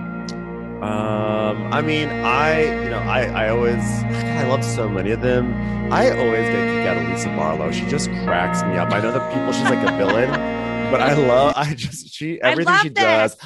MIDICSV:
0, 0, Header, 1, 4, 480
1, 0, Start_track
1, 0, Key_signature, -5, "minor"
1, 0, Tempo, 1054482
1, 422, Time_signature, 4, 2, 24, 8
1, 2819, Tempo, 1038062
1, 5285, End_track
2, 0, Start_track
2, 0, Title_t, "Tubular bells"
2, 0, Program_c, 0, 14
2, 0, Control_c, 0, 64, 127
2, 0, Note_on_c, 0, 70, 57
2, 2583, Note_off_c, 0, 70, 0
2, 3782, Note_on_c, 0, 63, 65
2, 5285, Note_off_c, 0, 63, 0
2, 5285, End_track
3, 0, Start_track
3, 0, Title_t, "Cello"
3, 0, Program_c, 1, 42
3, 0, Note_on_c, 1, 53, 78
3, 179, Note_off_c, 1, 53, 0
3, 433, Note_on_c, 1, 56, 81
3, 788, Note_on_c, 1, 58, 104
3, 795, Note_off_c, 1, 56, 0
3, 1387, Note_on_c, 1, 56, 89
3, 1394, Note_off_c, 1, 58, 0
3, 1502, Note_off_c, 1, 56, 0
3, 1505, Note_on_c, 1, 56, 91
3, 1864, Note_on_c, 1, 58, 95
3, 1871, Note_off_c, 1, 56, 0
3, 2222, Note_off_c, 1, 58, 0
3, 2349, Note_on_c, 1, 56, 91
3, 2711, Note_on_c, 1, 58, 119
3, 2718, Note_off_c, 1, 56, 0
3, 3305, Note_on_c, 1, 56, 104
3, 3312, Note_off_c, 1, 58, 0
3, 3427, Note_on_c, 1, 54, 99
3, 3434, Note_off_c, 1, 56, 0
3, 3785, Note_on_c, 1, 53, 91
3, 3792, Note_off_c, 1, 54, 0
3, 4142, Note_off_c, 1, 53, 0
3, 4259, Note_on_c, 1, 61, 114
3, 4623, Note_on_c, 1, 60, 101
3, 4630, Note_off_c, 1, 61, 0
3, 4740, Note_on_c, 1, 58, 104
3, 4747, Note_off_c, 1, 60, 0
3, 5220, Note_on_c, 1, 61, 124
3, 5227, Note_off_c, 1, 58, 0
3, 5285, Note_off_c, 1, 61, 0
3, 5285, End_track
4, 0, Start_track
4, 0, Title_t, "Synth drone"
4, 0, Program_c, 2, 95
4, 0, Note_on_c, 2, 34, 67
4, 0, Note_on_c, 2, 46, 73
4, 5285, Note_off_c, 2, 34, 0
4, 5285, Note_off_c, 2, 46, 0
4, 5285, End_track
0, 0, End_of_file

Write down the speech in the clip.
Um, I mean, I, you know, I, I always, God, I love so many of them. I always get a kick out of Lisa Barlow. She just cracks me up. I know that people, she's like a villain, but I love, I just, she, everything she love does.